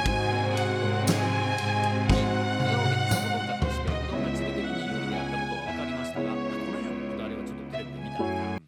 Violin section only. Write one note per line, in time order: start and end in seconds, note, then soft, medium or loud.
0.00 0.57 G#5 loud
0.56 1.08 F#5 medium
1.06 2.05 G#5 loud
2.09 3.62 F#5 loud
3.64 3.87 C5 medium
3.89 4.12 D#5 medium
4.14 4.64 E5 medium
4.65 5.15 F#5 medium
5.16 5.66 G#5 medium
5.68 6.18 E5 medium
6.18 7.15 C#5 medium
7.73 7.83 E5 medium
7.99 8.58 G#5 medium